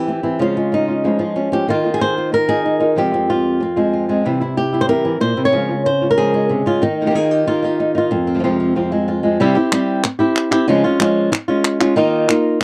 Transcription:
Already playing: E3 G4
0.07 C4, muted nylon-string guitar stroke
0.23 E3 G3 C4 E4
0.39 C#3 F3 G#3 C#4 F4
0.55 G#3 C#4 F4
0.72 D#4, muted nylon-string guitar stroke
0.88 G#3 C#4 F4
1.04 C#3 F3 G#3 C#4 F4
1.19 F3 G#3 C#4 F4
1.36 C#4, muted nylon-string guitar stroke
1.52 F3 G#3 C#4 F4 G4
1.67 D#3 A#3 D#4 F4 A#4
1.84 D#4 F4 A#4
1.94 G#4
2.00 A#3 D#4 F4 A#4 C5
2.18 F4
2.32 A#4, muted nylon-string guitar stroke
2.48 D#4 F4 G#4 A#4
2.66 D#4
2.80 D#4 F4 A#4
2.96 F2 C3 F3 G#3 C4 F4 G4
3.12 F3 G#3 C4 F4
3.28 F3 G#3 C4 F4
3.60 C4, muted nylon-string guitar stroke
3.76 F3 G#3 C4 F4
3.93 F4
4.09 F3 G#3 C4 F4
4.24 C3 E3 G3 C4 E4
4.40 G3 C4 E4
4.57 G4, muted nylon-string guitar stroke
4.73 G3 C4 E4
4.81 C5
4.89 C3 E3 G3 C4 E4 A#4
5.05 E3 G3 C4 E4
5.21 A#2 C5, muted nylon-string guitar stroke
5.37 C3 G3 C4 E4
5.45 C#5
5.53 C#3 F3 G#3 C#4 F4
5.69 G#3 C#4 F4
5.85 C5, muted nylon-string guitar stroke
6.01 G#3 C#4 F4
6.11 A#4
6.17 C#3 F3 G#3 C#4 F4 G#4
6.34 G#3 C#4 F4
6.49 C3, muted nylon-string guitar stroke
6.66 C#3 G#3 C#4 F4
6.82 D#3 D#4, muted nylon-string guitar stroke
7.01 A#3 D#4 F4 A#4
7.06 A#3 D#4 F4 G4 A#4
7.10 A#3 D#4 F4 A#4
7.14 D#3 A#3 D#4 F4 G#4 A#4
7.31 G4
7.46 D#3 A#3 D#4 F4 A#4
7.62 D#4 F4 G4 A#4
7.79 D#4, muted nylon-string guitar stroke
7.95 D#4 F4 A#4
8.11 F2, muted nylon-string guitar stroke
8.27 C4
8.34 C3 F3 G#3 C4 F4
8.39 C3 F3 G#3 C4 F4
8.44 F2 C3 F3 G#3 C4 F4
8.60 C4
8.75 F2 C3 F3 G#3 C4 F4
8.91 F3 G#3 C4 F4
9.08 F4, muted nylon-string guitar stroke
9.23 F3 G#3 C4 F4
9.40 C3 G3 C4 E4 G4
9.55 C4 E4 G4
9.72 G3 C4 E4 G4, clap
10.04 muted nylon-string guitar stroke, clap
10.19 C4 E4 G4
10.36 clap
10.51 C4 E4 G4, clap
10.68 C#3 F3 G#3 C#4 F4
10.84 G#3 C#4 F4
11.00 F3 G#3 C#4 F4, clap
11.32 muted nylon-string guitar stroke, clap
11.48 G#3 C#4 F4
11.64 clap
11.80 G#3 C#4 F4, clap
11.96 D#3 A#3 D#4 F4
12.28 A#3 D#4 F4, clap
12.60 muted nylon-string guitar stroke

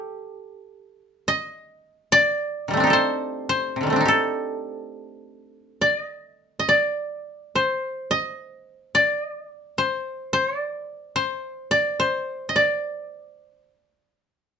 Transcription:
Already playing: G4 A4
1.28 D#5
2.12 D5
2.68 D#3 G3
2.73 A3 C4
2.80 D4 D#4
2.87 G4 A4
2.93 C5
3.49 C5
3.76 C3
3.81 D3 D#3
3.87 G3 A3
3.92 C4 D4
4.01 D#4
4.05 G4 A4
5.81 D5
5.99 D#5
6.59 D#5
6.69 D5
7.55 C5
8.11 D#5
8.95 D5
9.78 C5
10.33 C5
10.57 D5
11.16 C5
11.71 D5
12.00 C5
12.49 D#5
12.56 D5

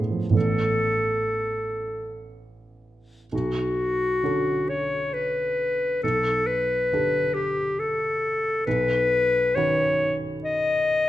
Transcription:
Already playing: D2 A2 B3 D4 F4 A4
0.10 F3
0.30 A1 E3 B3 C#4
0.34 A4
3.32 B1 F#4
4.23 D3 C#4 F#4 A4
4.69 C#5
5.14 B4
6.03 B1 A4
6.47 B4
6.93 D3 D4 G4 A4
7.34 G4
7.80 A4
8.66 B1 B4
9.55 D#3 C#4 F#4 B4 C#5
10.44 D#5

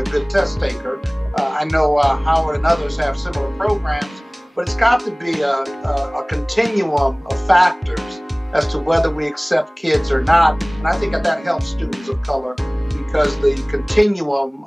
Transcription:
Already playing: G#1 A#3 C4 C#4 D#4 G#4 G#5
0.06 cross-stick, snare, closed hi-hat
0.38 G#3 A#3 C#4 D#4 G#4, closed hi-hat
0.57 kick
0.70 C#5 C#6, closed hi-hat
1.04 A#1, kick, closed hi-hat
1.21 A#4 A#5
1.38 cross-stick, snare, closed hi-hat
1.70 kick, closed hi-hat
2.03 A#1 A#3 C4 C#4 D#4 G#4, kick, closed hi-hat
2.36 closed hi-hat
2.55 G#1, kick
2.69 A#3 C4 C#4 D#4 G#4, cross-stick, snare, closed hi-hat
3.02 closed hi-hat
3.33 A#3 C4 C#4 D#4 G#4, kick, closed hi-hat
3.67 A#1, kick, closed hi-hat
4.02 cross-stick, snare, closed hi-hat
4.34 closed hi-hat
4.67 C4 D#4 F#4 G#4, kick, closed hi-hat
4.99 G#4 G#5, closed hi-hat
5.33 cross-stick, snare, closed hi-hat
5.66 C4 D#4 F#4 G#4, closed hi-hat
5.85 kick
5.97 C5 C6, closed hi-hat
6.31 kick, closed hi-hat
6.50 A#4 A#5
6.65 cross-stick, snare, closed hi-hat
6.97 kick, closed hi-hat
7.30 C4 D#4 F#4 G#4, kick, closed hi-hat
7.63 closed hi-hat
7.82 kick
7.96 C4 D#4 F#4 G#4, cross-stick, snare, closed hi-hat
8.29 kick, closed hi-hat
8.61 C4 D#4 F#4 G#4, kick, closed hi-hat
8.95 kick, closed hi-hat
9.94 A#1 A#3 C4 C#4 D#4 G#4, kick, closed hi-hat
10.27 G#3 G#4, kick, closed hi-hat
10.47 G#1
10.61 cross-stick, snare, closed hi-hat
10.93 G#3 A#3 C#4 D#4 G#4, closed hi-hat
11.24 C#4 C#5, closed hi-hat
11.59 A#1, kick, closed hi-hat
11.76 A#3 A#4
11.93 cross-stick, snare, closed hi-hat
12.12 kick
12.25 closed hi-hat
12.58 A#1 A#3 C4 C#4 D#4 G#4, kick, closed hi-hat
12.91 kick, closed hi-hat
13.11 G#1
13.24 A#3 C4 C#4 D#4 G#4, cross-stick, snare, closed hi-hat
13.57 closed hi-hat
13.88 A#3 C4 C#4 D#4 G#4, kick, closed hi-hat

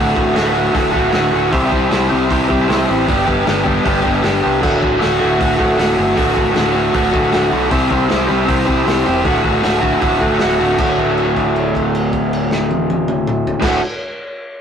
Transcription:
Already playing: D1 D2 A2 D3 A3 F#4
0.15 D1 D3 A3 F#4, kick
0.34 D1 A2 D3 A3 F#4, snare, open hi-hat
0.53 D2 A2 D3 A3 F#4
0.72 D1 A2 D3 A3 F#4, kick, open hi-hat
0.92 D1 D2 A2 D3 A3 F#4, kick
1.11 D1 A2 D3 A3 F#4, snare, open hi-hat
1.31 D1 D3 A3 F#4
1.50 C2 C3 G3 C4 E4 G4 C5, kick, open hi-hat
1.71 C2 C4 E4 G4 C5, kick
1.89 C2 C4 E4 G4 C5, snare, open hi-hat
2.09 C2 C3 G3 C4 E4 G4 C5
2.29 C2 C4 E4 G4 C5, kick, open hi-hat
2.48 C2 C3 G3 C4 E4 G4 C5, kick
2.68 C2 C4 E4 G4 C5, snare, open hi-hat
2.87 A1 C4 E4 G4 C5
3.06 G1 G2 D3 G3 B3 D4 G4, kick, open hi-hat
3.26 G1 G3 B3 D4 G4, kick
3.45 G1 G3 B3 D4 G4, snare, open hi-hat
3.63 G2 D3 G3 B3 D4 G4, kick
3.84 G1 G3 B3 D4 G4, kick, open hi-hat
4.02 G1 G2 D3 G3 B3 D4 G4, kick
4.22 G1 G3 B3 D4 G4, snare, open hi-hat
4.41 G3 B3 D4 G4
4.45 C2
4.61 D1 D2 A2 D3 A3 F#4, kick, crash
4.79 D1 D3 A3 F#4, kick
4.98 A2 D3 A3 F#4
5.02 D1, snare, open hi-hat
5.19 D1 D2 A2 D3 A3 F#4
5.39 D1 A2 D3 A3 F#4, kick, open hi-hat
5.57 D1 D2 A2 D3 A3 F#4, kick
5.77 D1 A2 D3 A3 F#4, snare, open hi-hat
5.96 G1 D3 A3 F#4
6.15 D1 D2 A2 D3 A3 F#4, kick, open hi-hat
6.34 D1 D3 A3 F#4, kick
6.53 A2 D3 A3 F#4, snare, open hi-hat
6.57 D1
6.72 D2 A2 D3 A3 F#4
6.92 D1 A2 D3 A3 F#4, kick, open hi-hat
7.11 D1 D2 A2 D3 A3 F#4, kick
7.31 D1 A2 D3 A3 F#4, snare, open hi-hat
7.50 B1 D3 A3 F#4
7.70 C2 C3 G3 C4 E4 G4 C5, kick, open hi-hat
7.90 C2 C4 E4 G4 C5, kick
8.08 C2 C4 E4 G4 C5, snare, open hi-hat
8.27 C2 C3 G3 C4 E4 G4 C5
8.45 C2 C4 E4 G4 C5, kick, open hi-hat
8.65 C2 C3 G3 C4 E4 G4 C5, kick
8.83 C2 C4 E4 G4 C5
8.88 snare, open hi-hat
9.04 E1 C4 E4 G4 C5
9.23 D1 D2 A2 D3 A3 F#4, kick, open hi-hat
9.42 D1 D3 A3 F#4, kick
9.62 D1 A2 D3 A3 F#4, snare, open hi-hat
9.80 D2 A2 D3 A3 F#4, kick
10.00 D1 A2 D3 A3 F#4, kick, open hi-hat
10.19 D1 D2 A2 D3 A3 F#4, kick
10.39 D1 A2 D3 A3 F#4, snare, open hi-hat
10.59 D1 D3 A3 F#4
10.77 D1 D2 A2 D3 A3, kick, crash
10.82 F#4
10.98 kick, crash
11.18 crash
11.36 kick, crash
11.56 crash
11.75 kick, crash
11.95 crash
12.13 kick, crash
12.33 crash
12.51 snare
12.71 high tom
12.90 high tom
13.08 mid tom
13.27 mid tom
13.47 floor tom
13.60 D1 D2 A2 D3 A3, kick, snare, crash
13.64 F#4

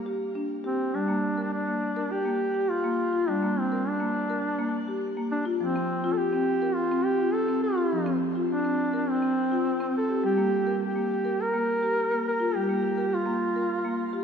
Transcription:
Already playing: G3
0.06 G4
0.35 D4
0.64 C4 G4
0.94 G3 D4
1.08 A#3
1.38 A#4
1.53 D4
1.67 A#3
1.96 A#4
2.11 G4
2.25 A#3
2.54 G4
2.70 F4
2.84 A#3
3.13 F4
3.28 G3 D4
3.42 A#3
3.59 C4
3.72 A#4
3.88 D4
4.00 A#3
4.30 A#4
4.59 A#3
4.88 G4
5.17 A#3
5.32 D4
5.45 F4
5.61 F3 C4
5.76 C4
6.04 F4
6.13 A4
6.17 G4
6.33 C4
6.62 A#4
6.75 F4
6.91 C4
7.05 G4
7.20 F4
7.33 A4
7.49 C4
7.63 F4
7.78 G4
7.92 F3
8.06 C4
8.35 F4
8.51 D4
8.65 C4
8.93 A#4
9.10 C4
9.22 C4
9.52 F4
9.80 C4
9.97 A4
10.09 G4
10.24 G3 G4
10.38 A#3
10.67 A#4
10.84 G4
10.96 A#3
11.25 A#4
11.41 A#4
11.54 A#3
11.83 G4
12.11 A#3
12.28 A#4
12.40 F4
12.55 G3 G4
12.69 A#3
12.98 A#4
13.14 F4
13.26 A#3
13.56 A#4
13.85 A#3
14.13 G4

